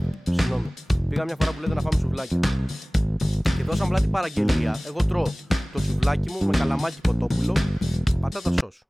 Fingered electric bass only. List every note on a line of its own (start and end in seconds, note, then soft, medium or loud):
0.27 0.37 F2 medium
0.39 0.60 A#1 medium
0.91 1.11 F1 medium
1.68 1.88 E1 medium
1.93 2.13 F1 medium
2.31 2.41 F2 medium
2.44 2.64 C2 medium
2.95 3.15 G#1 medium
3.21 3.41 G#1 medium
3.47 3.67 F1 medium
3.73 4.13 G#1 medium
4.37 4.47 G#2 medium
4.49 4.69 D#2 medium
5.00 5.20 G#1 loud
5.78 5.98 G1 medium
6.03 6.23 G1 medium
6.41 6.51 G2 medium
6.54 6.74 D#2 medium
7.05 7.25 A#1 loud
7.31 7.51 A#1 medium
7.56 7.76 G1 medium
7.82 8.02 E1 medium
8.07 8.27 F1 medium
8.46 8.56 F2 medium